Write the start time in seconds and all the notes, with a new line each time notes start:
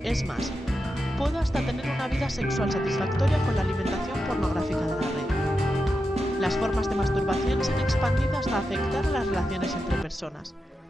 0.10 C3, kick, closed hi-hat
0.25 closed hi-hat
0.38 snare
0.55 closed hi-hat
0.67 C2 A#3 E4 A4, kick, closed hi-hat
0.84 A#1, closed hi-hat
0.96 C2 A#3 E4 A4, closed hi-hat
1.25 kick, closed hi-hat
1.42 muted slap bass stroke, kick, closed hi-hat
1.54 C3, snare
1.71 closed hi-hat
1.83 C3 A#3 E4 A4, closed hi-hat
1.99 closed hi-hat
2.12 C3, kick, snare
2.41 C3 G4, high tom
2.57 C2, high tom
2.69 A#3 E4 A4, mid tom
2.85 C3 A#3 E4 A4
2.98 floor tom
3.02 A4
3.14 G1, floor tom
3.27 F1 D#4 G4 A4, kick, crash
3.44 closed hi-hat
3.56 F1, kick, closed hi-hat
3.73 closed hi-hat
3.85 F4, snare
4.02 closed hi-hat
4.14 A1 D#4 G4 A4, closed hi-hat
4.30 D#4, closed hi-hat
4.43 kick, closed hi-hat
4.59 muted slap bass stroke, snare, closed hi-hat
4.72 A1, closed hi-hat
4.88 F4, closed hi-hat
5.01 snare
5.18 closed hi-hat
5.29 G1 D#4 G4 A4, kick, open hi-hat
5.46 G1, closed hi-hat
5.57 F1 D#4 G4 A4, closed hi-hat
5.75 closed hi-hat
5.87 F1, kick, closed hi-hat
6.04 closed hi-hat
6.16 snare
6.33 closed hi-hat
6.43 A1 D#4 G4 A4, closed hi-hat
6.61 closed hi-hat
6.73 kick, closed hi-hat
6.90 muted slap bass stroke, snare, closed hi-hat
7.02 F1 G4, kick, closed hi-hat
7.19 closed hi-hat
7.31 snare
7.47 C2, kick, closed hi-hat
7.59 G1 D#4 G4 A4 C5, open hi-hat
7.76 F1, closed hi-hat
7.88 G1 C4 F4 A4, kick, closed hi-hat
8.05 closed hi-hat
8.17 G1, kick, closed hi-hat
8.34 closed hi-hat
8.46 F4, snare
8.63 closed hi-hat
8.75 D2 C4 F4 G4 A4, closed hi-hat
8.91 closed hi-hat
9.04 G4, kick, closed hi-hat
9.20 muted slap bass stroke, snare, closed hi-hat
9.32 D2 F4, closed hi-hat
9.49 closed hi-hat
9.62 snare
9.79 closed hi-hat
9.90 C2 C4 F4 G4 A4, kick, open hi-hat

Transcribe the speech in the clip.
Es más, puedo hasta tener una vida sexual satisfactoria con la alimentación pornográfica de la red. Las formas de masturbación se han expandido hasta afectar a las relaciones entre personas.